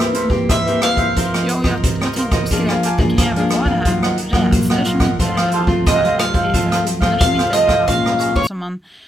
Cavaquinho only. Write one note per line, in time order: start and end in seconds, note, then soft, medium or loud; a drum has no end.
0.00 0.13 A#4 medium
0.00 0.14 C5 medium
0.00 0.14 E5 medium
0.14 0.28 E4 medium
0.14 0.29 A#4 medium
0.14 0.29 C5 medium
0.14 0.29 E5 medium
0.29 muted cavaquinho stroke soft
0.49 0.65 E4 soft
0.49 0.65 A#4 medium
0.49 0.65 C5 medium
0.49 0.66 E5 medium
0.67 0.98 A#4 medium
0.67 0.97 C5 medium
0.67 0.96 E5 medium
0.97 1.15 A#4 medium
0.97 1.15 C5 medium
0.97 1.14 E5 medium
1.17 1.33 F4 soft
1.17 1.33 A#4 medium
1.17 1.33 C5 medium
1.17 1.33 D#5 soft
1.35 1.50 A#4 soft
1.35 1.50 C5 medium
1.35 1.50 D#5 medium
1.50 muted cavaquinho stroke soft
1.66 2.00 A#4 medium
1.66 1.99 C5 medium
1.66 1.99 D#5 medium
2.03 2.17 A#4 medium
2.03 2.17 C5 medium
2.03 2.17 D#5 medium
2.18 2.33 F4 soft
2.18 2.33 A#4 soft
2.18 2.33 C5 medium
2.18 2.32 D#5 soft
2.33 2.50 A#4 medium
2.33 2.50 C5 medium
2.33 2.49 D#5 medium
2.52 2.67 D4 medium
2.52 2.67 A#4 soft
2.52 2.68 F5 medium
2.52 2.68 G#5 medium
2.69 2.83 A#4 medium
2.69 2.84 F5 medium
2.69 2.84 G#5 medium
2.84 2.98 D4 medium
2.84 2.99 A#4 medium
2.84 2.99 F5 medium
2.84 2.99 G#5 medium
3.00 muted cavaquinho stroke soft
3.19 3.34 D4 medium
3.19 3.35 A#4 medium
3.19 3.35 F5 medium
3.19 3.35 G#5 medium
3.36 3.67 A#4 soft
3.36 3.66 F5 medium
3.36 3.65 G#5 medium
3.66 3.84 A#4 medium
3.66 3.84 F5 medium
3.66 3.83 G#5 medium
3.85 4.01 F4 medium
3.85 4.01 A#4 medium
3.85 4.02 D#5 medium
3.85 4.02 F#5 medium
4.04 4.17 A#4 soft
4.04 4.18 D#5 medium
4.04 4.18 F#5 medium
4.18 muted cavaquinho stroke soft
4.34 4.68 A#4 medium
4.34 4.67 D#5 medium
4.34 4.67 F#5 medium
4.71 4.84 A#4 medium
4.71 4.85 D#5 medium
4.71 4.85 F#5 medium
4.85 5.01 F4 soft
4.85 5.00 A#4 medium
4.85 4.99 D#5 medium
4.85 4.98 F#5 medium
5.00 5.17 A#4 medium
5.00 5.17 D#5 medium
5.00 5.17 F#5 medium
5.20 5.35 F4 soft
5.20 5.36 A4 soft
5.20 5.36 C5 soft
5.20 5.36 F5 medium
5.38 5.52 A4 medium
5.38 5.53 C5 medium
5.38 5.53 F5 medium
5.53 5.67 F4 medium
5.53 5.68 A4 medium
5.53 5.68 C5 medium
5.53 5.68 F5 medium
5.68 muted cavaquinho stroke soft
5.87 6.02 F4 soft
5.87 6.03 A4 medium
5.87 6.03 C5 medium
5.87 6.03 F5 medium
6.05 6.34 A4 soft
6.05 6.33 C5 medium
6.05 6.32 F5 medium
6.34 6.52 A4 medium
6.34 6.51 C5 medium
6.34 6.51 F5 medium
6.53 6.69 F4 soft
6.53 6.69 A4 medium
6.53 6.70 C5 medium
6.53 6.70 F5 medium
6.71 6.85 A4 medium
6.71 6.85 C5 medium
6.71 6.85 F5 medium
6.86 muted cavaquinho stroke soft
7.00 7.35 A4 medium
7.00 7.35 C5 medium
7.00 7.34 F5 medium
7.38 7.52 A4 medium
7.38 7.53 C5 medium
7.38 7.53 F5 medium
7.53 7.69 F4 soft
7.53 7.67 A4 medium
7.53 7.67 C5 medium
7.53 7.66 F5 medium
7.67 7.85 A4 medium
7.67 7.85 C5 medium
7.67 7.84 F5 medium
7.87 8.03 G#4 soft
7.87 8.03 C#5 soft
7.87 8.03 F5 soft
7.87 8.03 A#5 medium
8.05 8.18 C#5 medium
8.05 8.19 F5 medium
8.05 8.20 A#5 medium
8.19 8.34 G#4 medium
8.19 8.33 C#5 medium
8.19 8.34 F5 medium
8.19 8.34 A#5 medium
8.35 muted cavaquinho stroke soft